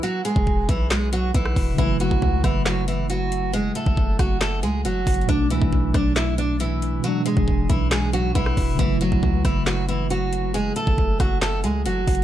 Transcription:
<<
  \new Staff \with { instrumentName = "Steel-string acoustic guitar" } { \time 4/4 \key fis \minor \tempo 4 = 137 <fis fis'>8 <gis gis'>4 <e e'>8 <gis gis'>8 <fis fis'>8 <e e'>4 | <e e'>8 <fis fis'>4 <e e'>8 <fis fis'>8 <e e'>8 <fis fis'>4 | <gis gis'>8 <a a'>4 <fis fis'>8 <a a'>8 <gis gis'>8 <fis fis'>4 | <d' d''>8 <e e'>4 <d' d''>8 <e e'>8 <d' d''>8 <e e'>4 |
<fis fis'>8 <gis gis'>4 <e e'>8 <gis gis'>8 <fis fis'>8 <e e'>4 | <e e'>8 <fis fis'>4 <e e'>8 <fis fis'>8 <e e'>8 <fis fis'>4 | <gis gis'>8 <a a'>4 <fis fis'>8 <a a'>8 <gis gis'>8 <fis fis'>4 | }
  \new Staff \with { instrumentName = "Tine electric piano" } { \clef bass \time 4/4 \key fis \minor r1 | <cis fis a e'>1~ | <cis fis a e'>1 | <b, fis a d'>1 |
<b, e gis d'>1 | <cis fis a e'>1 | r1 | }
  \new Staff \with { instrumentName = "808-style bass" } { \clef bass \time 4/4 \key fis \minor r8. e,,8. b,,4. b,,8 e,,8 | fis,,8. fis,,16 cis,8 fis,,2~ fis,,8~ | fis,,8 r16 fis,,16 fis,,8 fis,,4 cis,8 fis,,8 fis,,8 | b,,8 cis,16 b,,8. b,,2~ b,,8 |
r8. e,,8. b,,4. b,,8 e,,8 | fis,,8. fis,,16 cis,8 fis,,2~ fis,,8~ | fis,,8 r16 fis,,16 fis,,8 fis,,4 cis,8 fis,,8 fis,,8 | }
  \new DrumStaff \with { instrumentName = "Drums" } \drummode { \time 4/4 hh8 hh16 bd16 bd8 <hh bd>8 <hc hh sn>8 hh8 <hh bd>16 ss16 <hho bd>8 | <hh bd>8 hh16 bd16 bd8 <hh bd ss>8 <hc hh sn>8 hh8 hh8 hh8 | hh8 hh16 bd16 bd8 <hh bd ss>8 <hc hh sn>8 hh8 \tuplet 3/2 { hh16 r16 r16 <hh hho bd>16 hh16 hh16 } | <hh bd>8 hh16 bd16 bd8 <hh bd ss>8 <hc hh sn>8 hh8 hh8 hh8 |
hh8 hh16 bd16 bd8 <hh bd>8 <hc hh sn>8 hh8 <hh bd>16 ss16 <hho bd>8 | <hh bd>8 hh16 bd16 bd8 <hh bd ss>8 <hc hh sn>8 hh8 hh8 hh8 | hh8 hh16 bd16 bd8 <hh bd ss>8 <hc hh sn>8 hh8 \tuplet 3/2 { hh16 r16 r16 <hh hho bd>16 hh16 r16 } | }
>>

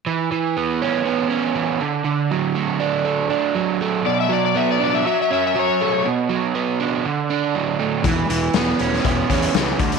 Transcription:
<<
  \new Staff \with { instrumentName = "Electric slide guitar" } { \time 4/4 \key e \dorian \tempo 4 = 120 r1 | r1 | d''16 e''16 d''16 d''16 e''16 d''16 d''16 e''16 e''16 e''16 e''16 e''16 cis''4 | r1 |
r1 | }
  \new Staff \with { instrumentName = "Overdriven electric guitar" } { \time 4/4 \key e \dorian e8 e8 b8 cis'8 b8 cis'8 e8 d8 | d8 fis8 a8 d'8 a8 d'8 fis8 a8 | b,8 fis8 b8 d'8 fis8 cis'8 fis8 a8 | b,8 fis8 b8 d'8 d8 d'8 fis8 a8 |
e8 e8 b8 cis'8 b8 cis'8 e8 d8 | }
  \new Staff \with { instrumentName = "Fingered electric bass" } { \clef bass \time 4/4 \key e \dorian r1 | r1 | r1 | r1 |
e,,8 e,,8 e,,8 e,,8 e,,8 e,8 cis,8 d,8 | }
  \new DrumStaff \with { instrumentName = "Drums" } \drummode { \time 4/4 r4 r4 r4 r4 | r4 r4 r4 r4 | r4 r4 r4 r4 | r4 r4 r4 r4 |
<hh bd>8 hh8 <hh sn>8 hh16 sn16 <hh bd>8 <hh bd>16 hh16 <hh sn>8 <hh bd>16 hh16 | }
>>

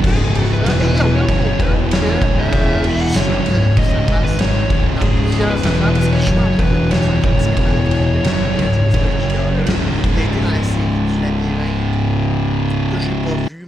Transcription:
<<
  \new Staff \with { instrumentName = "Lead electric guitar" } { \time 4/4 \key cis \minor \tempo 4 = 94 gis'8. b'4 cis''8. b'8 cis''8. e''16~ | e''8. fis''16 cis''4 dis''8. b'16 cis''8. r16 | gis'8. b'4 cis''8. b'8 cis''8 cis''8~ | cis''2. r4 |
r1 | }
  \new Staff \with { instrumentName = "Distorted electric guitar" } { \clef bass \time 4/4 \key cis \minor <cis, gis, cis>4 <e, b, e>4 <fis, cis fis>8 <e, b, e>4 <cis, gis, cis>8 | <e, b, e>4 <fis, cis fis>8 <cis, gis,>8 <cis, gis, cis>8 <gis, dis gis>4 <cis, gis, cis>8 | <cis, gis, cis>4 <e, b, e>4 <fis, cis fis>8 <e, b, e>4 <cis, gis, cis>8 | <e, b, e>4 <fis, cis fis>8 <cis, gis,>8 <fis, cis fis>4 <cis, gis, cis>8 <cis, gis, cis>8~ |
<cis, gis, cis>1 | }
  \new Staff \with { instrumentName = "Distorted electric guitar" } { \clef bass \time 4/4 \key cis \minor <cis, gis, cis>4 <e, b, e>4 <fis, cis fis>8 <e, b, e>4 <cis, gis, cis>8 | <e, b, e>4 <fis, cis fis>8 <cis, gis,>8 <cis, gis, cis>8 <gis, dis gis>4 <cis, gis, cis>8 | <cis, gis, cis>4 <e, b, e>4 <fis, cis fis>8 <e, b, e>4 <cis, gis, cis>8 | <e, b, e>4 <fis, cis fis>8 <cis, gis,>8 <fis, cis fis>4 <cis, gis, cis>8 <cis, gis, cis>8~ |
<cis, gis, cis>1 | }
  \new Staff \with { instrumentName = "Fingered electric bass" } { \clef bass \time 4/4 \key cis \minor cis,,4 e,,4 fis,,8 e,,4 cis,,8 | e,,4 fis,,8 cis,,8 cis,,8 gis,,4 cis,,8 | cis,,4 e,,4 fis,,8 e,,4 cis,,8 | e,,4 fis,,8 cis,,8 fis,,4 cis,,8 cis,,8~ |
cis,,1 | }
  \new DrumStaff \with { instrumentName = "Drums" } \drummode { \time 4/4 <cymc bd>8 cymr8 <cymr sn>8 cymr8 <bd cymr>8 <bd cymr>8 <cymr sn>8 <bd cymr>8 | <bd cymr>8 cymr8 <cymr sn>8 cymr8 <bd cymr>8 <bd cymr>8 <cymr sn>8 <bd cymr>8 | <bd cymr>8 cymr8 <cymr sn>8 cymr8 <bd cymr>8 <bd cymr>8 <cymr sn>8 <bd cymr>8 | <bd cymr>8 cymr8 <cymr sn>8 cymr8 <bd cymr>8 cymr8 <cymr sn>8 <cymc bd>8 |
r4 r4 r4 r4 | }
>>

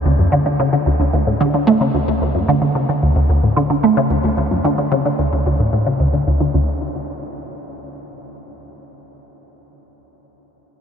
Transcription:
\new Staff \with { instrumentName = "Synth arpeggio sound" } { \clef bass \time 4/4 \key d \major \tempo 4 = 111 d,16 fis,16 d16 d16 cis16 d16 d,16 d,16 d,16 a,16 d16 d16 a16 cis16 d,16 d,16 | d,16 fis,16 d16 d16 cis16 d16 d,16 d,16 d,16 a,16 d16 d16 a16 cis16 d,16 d,16 | d,16 fis,16 d16 d16 cis16 d16 d,16 d,16 d,16 a,16 a,16 cis16 d,16 d16 d,16 d16 | d,8 r2. r8 |
r1 | }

